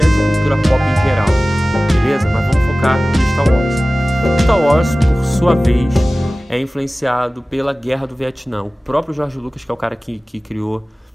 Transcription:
Already playing: felt piano G#2 D#4 G#4 C5, analog synth pad C3 D#3 G#3 D#4, muted trumpet C5
0.03 fingered electric bass G#1, kick, closed hi-hat
0.17 felt piano D#4 G#4 C5
0.34 closed hi-hat
0.64 fingered electric bass G1, muted trumpet F4, felt piano D#5, kick, snare, closed hi-hat
0.80 felt piano G5
0.96 fingered electric bass G1, felt piano G#5, closed hi-hat, floor tom
1.26 fingered electric bass F1, analog synth pad C3 G#3 F4 G5, felt piano G#3 F4 G4 C5, muted trumpet A#4, kick, closed hi-hat, crash
1.58 closed hi-hat
1.74 fingered electric bass G#1, felt piano G#3 F4 C5 G5
1.90 muted trumpet G#4, kick, snare, closed hi-hat
2.20 fingered electric bass G1, muted trumpet F5, closed hi-hat, floor tom
2.53 fingered electric bass F1, muted trumpet C5, kick, closed hi-hat
2.82 felt piano G#3 F4 G4 C5, closed hi-hat
2.87 muted trumpet A#4
3.14 muted trumpet C5, kick, snare, closed hi-hat
3.45 fingered electric bass C2, felt piano C3 A#3 F4 G4 C5, analog synth pad A#3, kick, closed hi-hat, floor tom
3.49 muted trumpet F5
3.77 fingered electric bass C2, closed hi-hat
4.08 closed hi-hat
4.23 fingered electric bass D#2, felt piano A#3 F4 G4 C5
4.39 kick, snare, closed hi-hat
4.70 fingered electric bass D2, closed hi-hat, floor tom
5.02 fingered electric bass C2, kick, snare, closed hi-hat
5.33 closed hi-hat, high tom
5.48 felt piano A#3 F4 G4 C5, high tom
5.65 fingered electric bass C2, kick, closed hi-hat, mid tom
5.95 fingered electric bass F1, felt piano F2 G#3 F4 G4 C5, analog synth pad C3 G#3 F4 G4, kick, crash

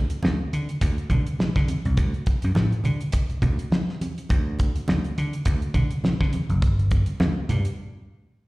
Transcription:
0.10 closed hi-hat
0.23 slap bass D2, snare, high conga
0.53 slap bass D3, closed hi-hat
0.69 closed hi-hat
0.81 slap bass D2, kick, closed hi-hat
0.98 closed hi-hat
1.10 slap bass D3, kick, closed hi-hat, low conga
1.27 closed hi-hat
1.39 snare, high conga
1.56 slap bass D3, kick, snare, closed hi-hat
1.68 closed hi-hat, high conga
1.85 slap bass C2, closed hi-hat
1.97 slap bass D2, kick, closed hi-hat, muted conga
2.14 closed hi-hat
2.26 kick, closed hi-hat, muted conga
2.42 slap bass F#2, closed hi-hat
2.55 slap bass A2, snare, high conga
2.72 closed hi-hat
2.84 slap bass D3, closed hi-hat, low conga
3.01 closed hi-hat
3.12 kick, closed hi-hat
3.29 muted slap bass stroke, closed hi-hat
3.42 slap bass D2, kick, closed hi-hat, low conga
3.59 closed hi-hat
3.72 snare, high conga
3.89 snare
4.01 closed hi-hat, high conga
4.18 closed hi-hat
4.29 slap bass D2, kick, closed hi-hat, muted conga
4.59 kick, closed hi-hat, muted conga
4.76 closed hi-hat
4.88 slap bass D2, snare, high conga
5.04 closed hi-hat
5.18 slap bass D3, closed hi-hat
5.33 closed hi-hat
5.45 slap bass D2, kick, closed hi-hat, muted conga
5.62 closed hi-hat
5.74 slap bass D3, kick, closed hi-hat, low conga
5.91 closed hi-hat
6.04 snare, high conga
6.21 slap bass D3, kick, snare
6.33 closed hi-hat, high conga
6.49 slap bass F#1, closed hi-hat
6.62 slap bass G1, kick, closed hi-hat, muted conga
6.79 closed hi-hat
6.91 kick, closed hi-hat, muted conga
7.06 closed hi-hat
7.20 slap bass D2, snare, high conga
7.49 slap bass G2, closed hi-hat, low conga
7.65 closed hi-hat

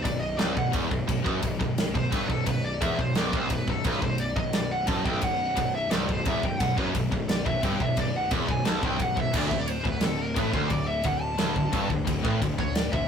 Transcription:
0.02 picked electric bass B0, distorted electric guitar B1, lead electric guitar D5, kick, ride
0.20 lead electric guitar D#5
0.38 picked electric bass C1, distorted electric guitar C2, lead electric guitar D5, snare, ride
0.55 picked electric bass B0, distorted electric guitar B1, lead electric guitar F#5, kick
0.72 picked electric bass E1, distorted electric guitar E2, kick, ride
0.90 picked electric bass B0, distorted electric guitar B1, kick
1.08 picked electric bass B0, distorted electric guitar B1, kick, ride
1.24 picked electric bass F#1, distorted electric guitar F#2, kick
1.42 picked electric bass B0, distorted electric guitar B1, kick, ride
1.59 picked electric bass B0, distorted electric guitar B1, kick
1.78 snare, ride
1.95 picked electric bass B0, distorted electric guitar B1, lead electric guitar C5, kick
2.12 picked electric bass G1, distorted electric guitar G2, lead electric guitar B4, kick, ride
2.29 picked electric bass B0, distorted electric guitar B1, lead electric guitar A4, kick
2.46 picked electric bass B0, distorted electric guitar B1, lead electric guitar B4, kick, ride
2.65 lead electric guitar D5
2.81 picked electric bass E1, distorted electric guitar E2, lead electric guitar E5, kick, ride
2.99 picked electric bass B0, distorted electric guitar B1, lead electric guitar C5, kick
3.15 picked electric bass B0, distorted electric guitar B1, lead electric guitar D5, snare, ride
3.33 picked electric bass C1, distorted electric guitar C2, lead electric guitar C5, kick
3.50 picked electric bass B0, distorted electric guitar B1, lead electric guitar B4, kick, ride
3.68 picked electric bass B0, distorted electric guitar B1, lead electric guitar A4, kick
3.84 picked electric bass B0, distorted electric guitar B1, lead electric guitar B4, kick, ride
4.02 picked electric bass B0, distorted electric guitar B1, lead electric guitar C5, kick
4.18 lead electric guitar D5, ride
4.36 picked electric bass B0, distorted electric guitar B1, lead electric guitar D#5, kick
4.53 picked electric bass B0, distorted electric guitar B1, lead electric guitar D5, snare, ride
4.71 lead electric guitar F#5
4.87 picked electric bass F#1, distorted electric guitar F#2, lead electric guitar A5, kick, ride
5.05 picked electric bass B0, distorted electric guitar B1, lead electric guitar G5, kick
5.21 picked electric bass B0, distorted electric guitar B1, lead electric guitar F#5, kick, ride
5.56 picked electric bass B0, distorted electric guitar B1, kick, ride
5.75 lead electric guitar E5
5.91 picked electric bass C1, distorted electric guitar C2, lead electric guitar D5, snare, ride
6.09 picked electric bass B0, distorted electric guitar B1, lead electric guitar C5, kick
6.25 picked electric bass E1, distorted electric guitar E2, lead electric guitar E5, kick, ride
6.43 picked electric bass B0, distorted electric guitar B1, lead electric guitar G5, kick
6.60 picked electric bass B0, distorted electric guitar B1, lead electric guitar F#5, kick, ride
6.77 picked electric bass F#1, distorted electric guitar F#2, lead electric guitar B4, kick
6.94 picked electric bass B0, distorted electric guitar B1, kick, ride
7.11 picked electric bass B0, distorted electric guitar B1, kick
7.29 lead electric guitar D5, snare, ride
7.45 picked electric bass B0, distorted electric guitar B1, lead electric guitar E5, kick
7.63 picked electric bass G1, distorted electric guitar G2, lead electric guitar G5, kick, ride
7.80 picked electric bass B0, distorted electric guitar B1, lead electric guitar E5, kick
7.97 picked electric bass B0, distorted electric guitar B1, lead electric guitar D5, kick, ride
8.16 lead electric guitar F#5
8.31 picked electric bass E1, distorted electric guitar E2, lead electric guitar B5, kick, ride
8.49 picked electric bass B0, distorted electric guitar B1, lead electric guitar G#5, kick
8.65 picked electric bass B0, distorted electric guitar B1, lead electric guitar A5, snare, ride
8.82 picked electric bass C1, distorted electric guitar C2, lead electric guitar G5, kick
8.98 picked electric bass B0, distorted electric guitar B1, kick, ride
9.02 lead electric guitar F#5
9.16 picked electric bass B0, distorted electric guitar B1, kick
9.20 lead electric guitar E5
9.33 picked electric bass D1, distorted electric guitar D2, lead electric guitar D5, kick, crash
9.46 distorted electric guitar D2, lead electric guitar E5
9.51 picked electric bass D1, kick
9.59 lead electric guitar D5
9.68 lead electric guitar C5, ride
9.84 picked electric bass D1, distorted electric guitar D2, lead electric guitar B4, kick
10.01 picked electric bass D1, distorted electric guitar D2, lead electric guitar A4, snare, ride
10.23 lead electric guitar A#4
10.36 picked electric bass A1, distorted electric guitar A2, lead electric guitar B4, kick, ride
10.53 picked electric bass D1, distorted electric guitar D2, lead electric guitar C5, kick
10.70 picked electric bass D1, distorted electric guitar D2, lead electric guitar D5, kick, ride
10.88 lead electric guitar E5
11.04 picked electric bass D1, distorted electric guitar D2, lead electric guitar F#5, kick, ride
11.21 lead electric guitar A5
11.38 picked electric bass D1, distorted electric guitar D2, snare, ride
11.56 picked electric bass D1, distorted electric guitar D2, kick
11.72 picked electric bass G1, distorted electric guitar G2, kick, ride
11.89 picked electric bass D1, distorted electric guitar D2, kick
12.05 picked electric bass D1, distorted electric guitar D2, kick, ride
12.22 picked electric bass A1, distorted electric guitar A2, kick
12.41 picked electric bass D1, distorted electric guitar D2, kick, ride
12.58 picked electric bass D1, distorted electric guitar D2, lead electric guitar C#5, kick
12.75 lead electric guitar D5, snare, ride
12.93 picked electric bass D1, distorted electric guitar D2, lead electric guitar E5, kick

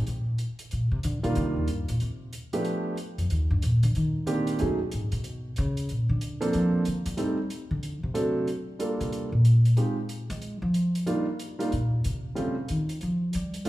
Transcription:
0.07 upright bass A#2, closed hi-hat
0.38 closed hi-hat
0.59 closed hi-hat
0.71 upright bass A#2, closed hi-hat
0.91 upright bass C3
1.03 upright bass D3, closed hi-hat
1.23 upright bass B2, grand piano D#3 G3 A#3 D4 F4, closed hi-hat
1.35 upright bass C3, closed hi-hat
1.56 upright bass D#2
1.68 upright bass G2, closed hi-hat
1.88 upright bass A#2, closed hi-hat
2.00 upright bass C3, closed hi-hat
2.33 closed hi-hat
2.53 grand piano F3 A3 B3 D4 G4, closed hi-hat
2.65 closed hi-hat
2.97 closed hi-hat
3.18 upright bass F2, closed hi-hat
3.30 upright bass D#2, closed hi-hat
3.50 upright bass G2
3.62 upright bass A#2, closed hi-hat
3.83 upright bass D3, closed hi-hat
3.95 upright bass D#3, closed hi-hat
4.26 grand piano D#3 A#3 C4 D4 G4, closed hi-hat
4.47 closed hi-hat
4.59 upright bass B2, grand piano F#3 A3 C#4 D#4 G#4, closed hi-hat
4.91 upright bass G#2, closed hi-hat
5.12 upright bass B2, closed hi-hat
5.24 closed hi-hat
5.56 upright bass C#3, closed hi-hat
5.77 closed hi-hat
5.89 upright bass A#2, closed hi-hat
6.09 upright bass D3
6.21 closed hi-hat
6.41 grand piano F3 A#3 C4 D4 A4, closed hi-hat
6.53 upright bass F3, closed hi-hat
6.85 upright bass D3, closed hi-hat
7.06 upright bass G3, closed hi-hat
7.17 grand piano G3 A3 C4 D#4 A4, closed hi-hat
7.50 closed hi-hat
7.71 upright bass D3
7.83 closed hi-hat
8.03 upright bass C3
8.14 grand piano F#3 A3 C4 D4 A4, closed hi-hat
8.47 closed hi-hat
8.79 grand piano G3 A#3 D4 F4 A4, closed hi-hat
9.00 upright bass C3, closed hi-hat
9.12 closed hi-hat
9.32 upright bass A#2
9.45 closed hi-hat
9.65 closed hi-hat
9.77 grand piano G#3 C4 D#4 F4 G4, closed hi-hat
10.09 closed hi-hat
10.30 upright bass G#3, closed hi-hat
10.41 closed hi-hat
10.62 upright bass F3
10.74 closed hi-hat
10.95 closed hi-hat
11.06 grand piano G3 A#3 D4 D#4 F4, closed hi-hat
11.39 closed hi-hat
11.59 grand piano G3 A#3 D4 D#4 F4, closed hi-hat
11.72 upright bass A#2, closed hi-hat
12.04 upright bass C3, closed hi-hat
12.35 upright bass C#3, grand piano G3 A3 C4 C#4 F4, closed hi-hat
12.69 upright bass D#3, closed hi-hat
12.89 closed hi-hat
13.01 upright bass F3, closed hi-hat
13.33 upright bass G3, closed hi-hat
13.54 closed hi-hat
13.65 grand piano F3 A3 C4 D4 F4, closed hi-hat

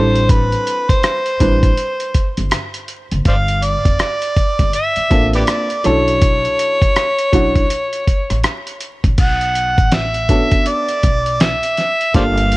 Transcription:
Already playing: upright bass A1, upright piano G3 C4 D4 E4 A4, harmonica C5
0.15 closed hi-hat
0.29 harmonica B4, kick, closed hi-hat
0.52 closed hi-hat
0.67 closed hi-hat
0.89 harmonica C5, kick, closed hi-hat
1.03 cross-stick, closed hi-hat
1.26 closed hi-hat
1.40 upright bass A1, upright piano G3 C4 D4 E4 B4, kick, closed hi-hat
1.63 kick, closed hi-hat
1.78 closed hi-hat
2.00 closed hi-hat
2.14 kick, closed hi-hat
2.37 upright bass G1, closed hi-hat
2.51 cross-stick, closed hi-hat
2.74 closed hi-hat
2.88 closed hi-hat
3.11 upright bass F#1, closed hi-hat
3.25 upright bass G1, harmonica C5 D5 F5, kick, closed hi-hat
3.48 closed hi-hat
3.62 harmonica D5, closed hi-hat
3.85 upright bass F1, kick, closed hi-hat
3.99 cross-stick, closed hi-hat
4.22 closed hi-hat
4.36 kick, closed hi-hat
4.59 upright bass G1, kick, closed hi-hat
4.73 harmonica E5, closed hi-hat
4.96 muted upright bass stroke, closed hi-hat
5.10 upright bass A1, upright piano A#3 C4 D4 F4 A4, kick, closed hi-hat
5.33 harmonica G4 B4 D5, closed hi-hat
5.47 cross-stick, closed hi-hat
5.70 closed hi-hat
5.84 upright bass B1, upright piano F#3 C#4 D4 E4 A4, harmonica C#5, cross-stick, closed hi-hat
6.08 closed hi-hat
6.21 kick, closed hi-hat
6.45 closed hi-hat
6.59 closed hi-hat
6.82 kick, closed hi-hat
6.96 cross-stick, closed hi-hat
7.19 closed hi-hat
7.32 upright bass B1, upright piano F#3 C#4 D4 E4 F#4, kick, closed hi-hat
7.56 kick, closed hi-hat
7.70 closed hi-hat
7.93 closed hi-hat
8.07 kick, closed hi-hat
8.30 upright bass A1, cross-stick, closed hi-hat
8.44 cross-stick, closed hi-hat
8.67 closed hi-hat
8.81 closed hi-hat
9.04 upright bass A#1, kick, closed hi-hat
9.18 upright bass B1, harmonica F#5, kick, closed hi-hat, crash
9.41 closed hi-hat
9.55 closed hi-hat
9.78 upright bass A1, kick, closed hi-hat
9.92 harmonica E5, snare, closed hi-hat
10.14 closed hi-hat
10.29 upright piano B3 C#4 D4 F#4 A4, kick, closed hi-hat
10.51 kick, closed hi-hat
10.66 harmonica D5, closed hi-hat
10.89 closed hi-hat
11.03 upright bass B1, kick, closed hi-hat
11.26 closed hi-hat
11.40 harmonica E5, snare, closed hi-hat
11.63 closed hi-hat
11.77 snare, closed hi-hat
12.01 closed hi-hat
12.14 upright bass G1, upright piano A#3 D4 F4 G4 A4, harmonica C5 D5 F5, kick, closed hi-hat
12.38 closed hi-hat
12.52 closed hi-hat

